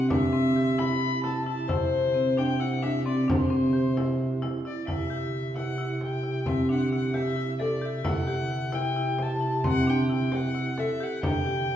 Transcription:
Already playing: bass clarinet C3, violin F#5
0.10 marimba D4, violin E5, frame drum
0.33 marimba C4
0.56 marimba G4
0.78 marimba E4, violin B5, frame drum
1.24 marimba E4, violin A5, frame drum
1.45 marimba E4, violin A5
1.68 bass clarinet C3, marimba E4, violin C5, frame drum
2.14 marimba C4
2.37 marimba D4, violin G5, frame drum
2.60 marimba E4, violin F#5
2.82 marimba D4, violin E5, frame drum
3.06 marimba C4, violin D5
3.28 bass clarinet C3, marimba D4, violin C5, frame drum
3.50 marimba C4
3.73 marimba G4, frame drum
3.97 marimba E4, frame drum
4.19 frame drum
4.42 marimba E4, frame drum
4.65 marimba E4, violin D5
4.87 bass clarinet C3, marimba E4, violin E5, frame drum
5.10 marimba G4
5.56 marimba E4, violin F#5, frame drum
5.78 marimba E4
6.01 violin G5, frame drum
6.23 marimba E4
6.46 marimba C4, violin E5, frame drum
6.69 marimba D4, violin F#5
6.93 marimba E4, violin F#5
7.14 marimba G4, violin E5, frame drum
7.36 marimba E4
7.60 marimba A4, violin D5, frame drum
7.82 marimba G4, violin E5
8.05 bass clarinet C3, marimba E4, violin F#5, frame drum
8.27 marimba G4
8.73 marimba E4, violin G5, frame drum
8.96 marimba E4
9.19 violin A5, frame drum
9.41 marimba E4
9.64 marimba C4, violin F#5, frame drum
9.87 marimba D4, violin G5, frame drum
10.10 marimba E4, violin G5
10.32 marimba G4, violin F#5, frame drum
10.55 marimba E4
10.78 marimba A4, violin E5, frame drum
11.01 marimba G4, violin F#5
11.23 bass clarinet C3, marimba D4, violin G5, frame drum
11.46 marimba G4

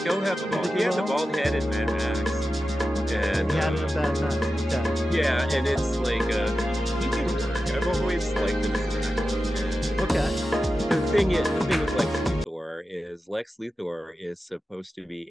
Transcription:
Already playing: string machine D#3 G#3 A#3 C5 G5, tine electric piano A#3 D#4 G4 G#4 C5
0.10 cross-stick, shaker
0.25 shaker
0.37 shaker
0.52 tine electric piano A#3 D#4 G4 G#4 D#5, cross-stick, shaker
0.64 tine electric piano G#5, shaker
0.79 shaker
0.91 tine electric piano G5, shaker
1.07 shaker
1.18 shaker
1.34 cross-stick, shaker
1.45 sub bass C#2, tine electric piano A#3 D#4 F4 G#4 C#5, string machine C#4 F4, low conga, shaker
1.61 shaker
1.73 shaker
1.88 tine electric piano A#3 D#4 F4 G#4 C#5, cross-stick, high conga, shaker
1.99 shaker
2.15 high conga, shaker
2.26 cross-stick, high conga, shaker
2.42 high conga, shaker
2.54 shaker
2.69 high conga, shaker
2.80 tine electric piano A#3 D#4 F4 G#4 C#5, cross-stick, shaker
2.96 high conga, shaker
3.08 shaker
3.23 cross-stick, shaker
3.34 sub bass D#2, string machine G#3 C#4 G#4, tine electric piano A#3 D#4 F4 G#4 C5, high conga, low conga, shaker
3.42 tine electric piano C#5
3.50 cross-stick, shaker
3.61 low conga, shaker
3.77 shaker
3.89 shaker
4.03 tine electric piano A#3 D#4 F4 G#4 C#5, cross-stick, high conga, shaker
4.15 shaker
4.31 high conga, shaker
4.42 cross-stick, high conga, shaker
4.58 high conga, shaker
4.70 shaker
4.85 tine electric piano A#3 D#4 F4 G#4 C#5, cross-stick, high conga, shaker
4.96 shaker
5.12 high conga, shaker
5.24 tine electric piano D#5 C6, shaker
5.39 tine electric piano C#5 A#5, shaker
5.50 tine electric piano C5 G#5, high conga, low conga, shaker
5.66 tine electric piano G4 D#5, shaker
5.77 sub bass A#1, string machine C#3 G#3 A#3 F4 C5, tine electric piano A#3 C#4 F4 G#4 C5, low conga, shaker
5.93 shaker
6.05 shaker
6.20 tine electric piano A#3 C#4 F4 G#4 A#4, cross-stick, high conga, shaker
6.31 shaker
6.47 high conga, shaker
6.58 cross-stick, high conga, shaker
6.74 high conga, shaker
6.86 shaker
7.01 high conga, shaker
7.12 tine electric piano A#3 C#4 F4 G#4 C5, cross-stick, shaker
7.28 high conga, shaker
7.40 shaker
7.55 cross-stick, shaker
7.66 high conga, low conga, shaker
7.82 cross-stick, shaker
7.93 sub bass G#1, string machine D#3 A#3 G5, tine electric piano A#3 D#4 G4 G#4 C5, low conga, shaker
8.09 shaker
8.21 shaker
8.36 tine electric piano A#3 D#4 G4 G#4 C5, cross-stick, high conga, shaker
8.48 shaker
8.63 high conga, shaker
8.75 cross-stick, high conga, shaker
8.90 high conga, shaker
9.03 shaker
9.17 tine electric piano A#3 D#4 G4 G#4 B4, cross-stick, high conga, shaker
9.25 tine electric piano C5, shaker
9.44 high conga, shaker
9.56 shaker
9.72 shaker
9.83 high conga, low conga, shaker
9.99 cross-stick, shaker
10.10 log drum bass C#2, string machine D#3 G#3 A#3 C#4 F4, tine electric piano A#3 D#4 F4 G#4 C#5, kick, crash, low conga, shaker
10.25 shaker
10.37 open hi-hat, shaker
10.52 tine electric piano A#3 D#4 F4 G#4 D#5, cross-stick, high conga, shaker
10.64 kick, shaker
10.79 high conga, shaker
10.91 log drum bass C#2, tine electric piano A#3 D#4 F4 G#4 A#4, cross-stick, open hi-hat, high conga, shaker
11.07 high conga, shaker
11.18 log drum bass D#2, kick, shaker
11.33 tine electric piano A#3 D#4 F4 G#4 D#5, high conga, shaker
11.45 cross-stick, open hi-hat, shaker
11.61 log drum bass C2, high conga, shaker
11.72 log drum bass C#2, kick, clap, shaker
11.88 cross-stick, shaker
11.98 log drum bass D#2, tine electric piano A#3 D#4 F4 G#4 C#5, string machine G#4, open hi-hat, high conga, low conga, shaker
12.14 cross-stick, shaker
12.26 log drum bass D#2, kick, low conga, shaker

